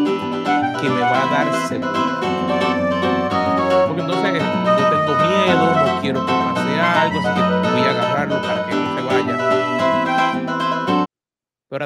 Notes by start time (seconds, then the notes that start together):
0.05 E3 B3 D4 G4 B4 E5
0.21 B3 D4 G4
0.32 D4 G4 B4 E5
0.45 B3 D4 G4 B4 E5 F#5
0.61 B2 G5
0.74 G4 B4 E5
0.86 B3 D4 G4 B4 D5 E5
1.01 F#5
1.14 E3 B3 C4 E4 G4 B4 C5 E5
1.30 B3 C4 G4
1.40 E4 B4 C5 E5
1.53 E4 B4 C5 E5
1.70 E3 B3 C4 G4
1.82 B4 C5 E5
1.94 B3 C4 E4 G4 B4 C5 E5
2.06 B4 C5 E5
2.21 F#2 E3 B3 C4 F#4 A4 C5 D5
2.38 E3 B3 C4
2.48 F#4 A4 C5 D5
2.60 E3 B3 C4 F#4 A4 C5 D5
2.77 F#2
2.91 A4 C5 D5
3.02 E3 B3 C4 F#4 A4 C5 D5
3.30 F#2 E3 A#3 C#4 F#4 A#4 C#5 D#5 E5
3.45 E3 A#3 C#4
3.57 F#4 A#4 C#5 E5
3.70 F#4 A#4 C#5 E5
3.86 C#3 E3 A#3 C#4
3.99 A#4 C#5 E5
4.12 F#4 A#4 C#5 E5
4.25 A#4 C#5 E5
4.39 B2 F#3 A3 D#4 A4 B4 D#5
4.52 F#3 A3 D#4
4.64 D#4 A4 B4 D#5
4.78 F#3 A3 D#4 A4 B4 D#5
4.93 F#2
5.07 A4 B4 D#5
5.19 F#3 A3 D#4 A4 B4 D#5
5.46 F#2 E3 A3 C4 F#4 A4 C5 E5 F#5
5.62 E3 A3 C4
5.73 F#4 A4 C5 E5
5.86 F#4 A4 C5 E5
6.03 F#2 E3 A3 C4
6.15 A4 C5 E5
6.27 E3 A3 C4 F#4 A4 C5 E5
6.40 A4 C5 E5
6.55 B2 F#3 A3 D#4 A4 B4 D#5
6.82 D#4 A4 B4 D#5 C6
6.94 F#3 A3 D#4 A4 B4 D#5 A#5
7.10 F#2 B5
7.24 A4 B4 D#5 F#5
7.35 F#3 A3 D#4 A4 B4 D#5
7.49 B4
7.63 B2 D#4 A4 B4 D#5
7.78 F#3 A3 D#4
7.89 D#4 A4 B4 D#5
8.02 D#4 A4 B4 D#5
8.18 F#2 F#3 A3 D#4
8.30 A4 B4 D#5
8.43 F#3 A3 D#4 A4 B4 D#5
8.55 A4 B4 D#5
8.71 E3 B3 D4 G4 B4 E5
8.85 B3 D4 G4
8.97 D4 G4 B4 E5
9.10 B3 D4 G4 B4 E5
9.25 B2 E5
9.38 G4 B4 E5
9.51 B3 D4 G4 B4 E5
9.78 E3 B3 C4 E4 G4 B4 C5 E5
9.92 B3 C4 G4
10.05 E4 B4 C5 E5 G5
10.18 E4 B4 C5 E5
10.33 E3 B3 C4 G4
10.47 B4 C5 E5
10.60 E4 B4 C5 E5
10.72 B4 C5 E5
10.87 F#3 C4 D4 F#4 A4 C5 D5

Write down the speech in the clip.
que me va a dar seguridad. Porque entonces yo tengo miedo, no quiero que pase algo, así que voy a agarrarlo para que no se vaya. Pero